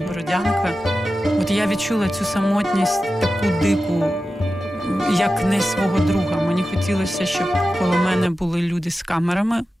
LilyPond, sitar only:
\new Staff \with { instrumentName = "Sitar" } { \time 3/4 \tempo 4 = 152 << { r2. | r8 d''8 r8 d''8 d''8 d''8 | r2. | r4 d''8 r8 d''8 d''8 |
d''8 d''8 d''8 r8 d''8 d''8 | r16 d''16 d''16 d''16 d''8 d''16 d''16 d''16 d''16 d''16 d''16 | d''16 d''8 d''8 d''8 d''8 d''8 d''16 | } \\ { r8 f'8 g'8 a'8 b'8 a'8 | d'4. r4. | r8 f'8 g'8 a'8 b'8 a'8 | d'4. r4. |
r8 f'8 g'8 a'8 b'8 a'8 | d'4. r4. | r8 f'8 g'8 a'8 b'8 a'8 | } >> }